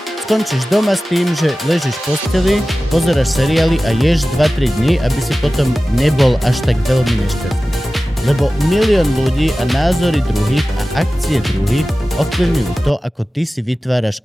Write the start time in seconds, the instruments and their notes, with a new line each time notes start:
Already playing: analog synth pad C3 G#3 F4 G#4, riser
0.06 synth pluck F4, supersaw synth F4, synth arpeggio sound C5, snare, closed hi-hat, shaker
0.17 supersaw synth G4 A#4, synth arpeggio sound G#4, synth pluck A#4, snare, closed hi-hat
0.28 synth pluck F4, supersaw synth F4, synth arpeggio sound G#4, snare, open hi-hat, shaker
0.39 synth pluck F4, synth arpeggio sound F4, supersaw synth F4, snare, closed hi-hat, shaker
0.50 analog synth pad A#2 F3 D4 G4, synth arpeggio sound G4, supersaw synth A#4 D5, synth pluck D5, snare, closed hi-hat, shaker
0.61 synth arpeggio sound A#3, synth pluck F4, supersaw synth F4, snare, closed hi-hat
0.72 synth arpeggio sound F4, supersaw synth A#4 D5, synth pluck D5, snare, open hi-hat, shaker
0.83 synth arpeggio sound A#3, synth pluck F4, supersaw synth F4, snare, closed hi-hat, shaker
0.94 synth pluck F4, supersaw synth F4, synth arpeggio sound A#4, snare, closed hi-hat, shaker
1.05 synth arpeggio sound F4, snare, closed hi-hat
1.16 synth pluck F4, supersaw synth F4, synth arpeggio sound A#4, snare, open hi-hat, shaker
1.27 synth pluck F4, synth arpeggio sound F4, supersaw synth F4, snare, closed hi-hat, shaker
1.38 analog synth pad G3, synth arpeggio sound A#3, supersaw synth G4 D#5, synth pluck D#5, snare, closed hi-hat, reverse cymbal, shaker
1.49 synth pluck G4, supersaw synth G4, synth arpeggio sound D5, snare, closed hi-hat
1.60 synth arpeggio sound G4, supersaw synth A#4 D5, synth pluck D5, snare, open hi-hat, shaker
1.71 synth arpeggio sound A#3, synth pluck G4, supersaw synth G4, snare, closed hi-hat, shaker
1.82 synth pluck G4, supersaw synth G4, synth arpeggio sound G4, snare, closed hi-hat, shaker
1.92 supersaw synth G4 C5, synth arpeggio sound G4, synth pluck C5, snare, closed hi-hat
2.04 synth pluck G4, supersaw synth G4, synth arpeggio sound D5, snare, open hi-hat, shaker
2.15 supersaw synth G4, synth pluck G4, synth arpeggio sound D5, snare, closed hi-hat, shaker
2.25 analog synth pad C3 G3 D#4 G4, supersaw synth C5 D#5, synth pluck D#5, kick, closed hi-hat, crash, downlifter, shaker
2.36 analog synth bass C2, synth pluck G4, supersaw synth G4, closed hi-hat
2.47 analog synth bass C2, supersaw synth C5 D#5, synth pluck D#5, open hi-hat, shaker
2.58 analog synth bass C2, synth pluck G4, supersaw synth G4, closed hi-hat, shaker
2.69 synth pluck G4, supersaw synth G4, kick, clap, closed hi-hat, shaker
2.80 analog synth bass C2, closed hi-hat
2.91 analog synth bass C2, synth pluck G4, supersaw synth G4, open hi-hat, shaker
3.02 analog synth bass C2, synth pluck G4, supersaw synth G4, closed hi-hat, shaker
3.13 analog synth pad D3 G3 B3 G4, supersaw synth D5 F5, synth pluck F5, kick, closed hi-hat, shaker
3.24 analog synth bass G1, synth pluck G4, supersaw synth G4, closed hi-hat
3.35 analog synth bass G1, supersaw synth B4 D5, synth pluck D5, open hi-hat, shaker
3.46 analog synth bass G1, synth pluck G4, supersaw synth G4, closed hi-hat, shaker
3.57 synth pluck G4, supersaw synth G4, kick, clap, closed hi-hat, shaker
3.68 analog synth bass G2, supersaw synth G4 B4, synth pluck B4, closed hi-hat
3.79 analog synth bass G#1, synth pluck G4, supersaw synth G4, open hi-hat, shaker
3.90 analog synth bass G1, synth pluck G4, supersaw synth G4, closed hi-hat, shaker
4.01 analog synth pad C3 F3 G#3 F4, supersaw synth G#4 C5, synth pluck C5, kick, closed hi-hat, shaker
4.12 analog synth bass F1, synth pluck F4, supersaw synth F4, closed hi-hat
4.22 analog synth bass F1, supersaw synth G#4 C5, synth pluck C5, open hi-hat, shaker
4.33 analog synth bass F1, synth pluck F4, supersaw synth F4, closed hi-hat, shaker
4.44 synth pluck F4, supersaw synth F4, kick, clap, closed hi-hat, shaker
4.55 analog synth bass F1, closed hi-hat
4.66 analog synth bass F1, synth pluck F4, supersaw synth F4, open hi-hat, shaker
4.77 analog synth bass F1, synth pluck F4, supersaw synth F4, closed hi-hat, shaker
4.88 analog synth pad D3 G3 A#3, supersaw synth A#4 D5, synth pluck D5, kick, closed hi-hat, shaker
4.99 analog synth bass A#1, synth pluck F4, supersaw synth F4, closed hi-hat
5.10 analog synth bass A#1, supersaw synth G4 A#4, synth pluck A#4, open hi-hat, shaker
5.21 analog synth bass A#1, supersaw synth F4, synth pluck F4, closed hi-hat, shaker
5.32 synth pluck F4, supersaw synth F4, kick, clap, closed hi-hat, shaker
5.43 analog synth bass A#2, supersaw synth A#3 G4, synth pluck G4, clap, closed hi-hat
5.54 analog synth bass C2, synth pluck F4, supersaw synth F4, open hi-hat, shaker
5.65 analog synth bass A#1, supersaw synth F4, synth pluck F4, closed hi-hat, shaker
5.76 analog synth pad C3 D#3 G3 D#4, supersaw synth C5 D#5, synth pluck D#5, kick, closed hi-hat, shaker
5.87 analog synth bass C2, supersaw synth G4, synth pluck G4, closed hi-hat
5.98 analog synth bass C2, supersaw synth C5 D#5, synth pluck D#5, open hi-hat, shaker
6.09 analog synth bass C2, synth pluck G4, supersaw synth G4, closed hi-hat, shaker
6.20 synth pluck G4, supersaw synth G4, kick, clap, closed hi-hat, shaker
6.31 analog synth bass C2, closed hi-hat
6.41 analog synth bass C2, synth pluck G4, supersaw synth G4, open hi-hat, shaker
6.52 analog synth bass C2, synth pluck G4, supersaw synth G4, closed hi-hat, shaker
6.63 analog synth pad F3 G#3 F4, supersaw synth G#4 F5, synth pluck F5, kick, closed hi-hat, shaker
6.74 analog synth bass F1, synth pluck F4, supersaw synth F4, closed hi-hat
6.85 analog synth bass F1, supersaw synth F4 D5, synth pluck D5, open hi-hat, shaker
6.96 analog synth bass F1, supersaw synth F4, synth pluck F4, closed hi-hat, shaker
7.07 synth pluck F4, supersaw synth F4, kick, clap, closed hi-hat, shaker
7.18 analog synth bass F2, supersaw synth G4 A#4, synth pluck A#4, closed hi-hat
7.29 analog synth bass G1, synth pluck F4, supersaw synth F4, open hi-hat, shaker
7.40 analog synth bass F1, supersaw synth F4, synth pluck F4, closed hi-hat, shaker
7.51 analog synth pad D3 G3 A#3, supersaw synth A#4 G5, synth pluck G5, kick, closed hi-hat, shaker
7.62 analog synth bass A#1, supersaw synth A#4, synth pluck A#4, closed hi-hat
7.73 analog synth bass A#1, supersaw synth A#4 G5, synth pluck G5, open hi-hat, shaker
7.84 analog synth bass A#1, supersaw synth A#4, synth pluck A#4, closed hi-hat, shaker
7.95 supersaw synth A#4, synth pluck A#4, kick, clap, closed hi-hat, shaker
8.06 analog synth bass A#1, closed hi-hat
8.17 analog synth bass A#1, supersaw synth A#4, synth pluck A#4, open hi-hat, shaker
8.28 analog synth bass A#1, supersaw synth A#4, synth pluck A#4, closed hi-hat, shaker
8.39 analog synth pad D3 G4, supersaw synth F5 G#5, synth pluck G#5, kick, closed hi-hat, shaker
8.50 analog synth bass G1, supersaw synth G4, synth pluck G4, closed hi-hat
8.61 analog synth bass G1, supersaw synth G5 A#5, synth pluck A#5, open hi-hat, shaker
8.72 analog synth bass G1, supersaw synth G4, synth pluck G4, closed hi-hat, shaker
8.82 supersaw synth G4, synth pluck G4, kick, clap, closed hi-hat, shaker
8.94 analog synth bass G2, supersaw synth G5 C6, synth pluck C6, clap, closed hi-hat
9.04 analog synth bass G1, supersaw synth G4, synth pluck G4, open hi-hat, shaker
9.15 analog synth bass G1, synth pluck G4, supersaw synth G4, closed hi-hat, shaker
9.26 analog synth pad D#3 C4, supersaw synth C5 D#5, synth pluck D#5, kick, closed hi-hat, shaker
9.37 analog synth bass C2, synth pluck G4, supersaw synth G4, closed hi-hat
9.48 analog synth bass C2, supersaw synth C5 D#5, synth pluck D#5, open hi-hat, shaker
9.59 analog synth bass C2, synth pluck G4, supersaw synth G4, closed hi-hat, shaker
9.70 synth pluck G4, supersaw synth G4, kick, clap, closed hi-hat, shaker
9.81 analog synth bass C2, closed hi-hat
9.92 analog synth bass C2, synth pluck G4, supersaw synth G4, open hi-hat, shaker
10.03 analog synth bass C2, synth pluck G4, supersaw synth G4, closed hi-hat, shaker
10.14 analog synth pad D3 G3 B3 G4, supersaw synth D5 F5, synth pluck F5, kick, closed hi-hat, shaker
10.25 analog synth bass G1, synth pluck G4, supersaw synth G4, closed hi-hat
10.36 analog synth bass G1, supersaw synth B4 D5, synth pluck D5, open hi-hat, shaker
10.46 analog synth bass G1, synth pluck G4, supersaw synth G4, closed hi-hat, shaker
10.58 synth pluck G4, supersaw synth G4, kick, clap, closed hi-hat, shaker
10.69 analog synth bass G2, supersaw synth G4 B4, synth pluck B4, closed hi-hat
10.80 analog synth bass G#1, synth pluck G4, supersaw synth G4, open hi-hat, shaker
10.90 analog synth bass G1, synth pluck G4, supersaw synth G4, closed hi-hat, shaker
11.01 analog synth pad C3 F3 G#3 F4, supersaw synth G#4 C5, synth pluck C5, kick, closed hi-hat, shaker
11.12 analog synth bass F1, synth pluck F4, supersaw synth F4, closed hi-hat
11.23 analog synth bass F1, supersaw synth G#4 C5, synth pluck C5, open hi-hat, shaker
11.34 analog synth bass F1, synth pluck F4, supersaw synth F4, closed hi-hat, shaker
11.45 synth pluck F4, supersaw synth F4, kick, clap, closed hi-hat, shaker
11.56 analog synth bass F1, closed hi-hat
11.67 analog synth bass F1, synth pluck F4, supersaw synth F4, open hi-hat, shaker
11.78 analog synth bass F1, supersaw synth F4, synth pluck F4, closed hi-hat, shaker
11.89 analog synth pad D3 G3 A#3 F4, supersaw synth A#4 D5, synth pluck D5, kick, closed hi-hat, shaker
12.00 analog synth bass A#1, synth pluck F4, supersaw synth F4, closed hi-hat
12.11 analog synth bass A#1, supersaw synth G4 A#4, synth pluck A#4, open hi-hat, shaker
12.22 analog synth bass A#1, supersaw synth F4, synth pluck F4, closed hi-hat, shaker
12.33 supersaw synth F4, synth pluck F4, kick, clap, closed hi-hat, shaker
12.44 analog synth bass A#2, supersaw synth A#3 G4, synth pluck G4, clap, closed hi-hat
12.55 analog synth bass C2, supersaw synth F4, synth pluck F4, open hi-hat, shaker
12.66 analog synth bass A#1, synth pluck F4, supersaw synth F4, closed hi-hat, shaker
12.76 analog synth pad C3 D#3 D#4, supersaw synth C5 D#5, synth pluck D#5, kick, closed hi-hat, shaker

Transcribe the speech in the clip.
Skončíš doma s tým, že ležíš v posteli, pozeráš seriály a ješ 2-3 dní, aby si potom nebol až tak veľmi nešťastný. Lebo milión ľudí a názory druhých a akcie druhých ovplyvňujú to, ako ty si vytváraš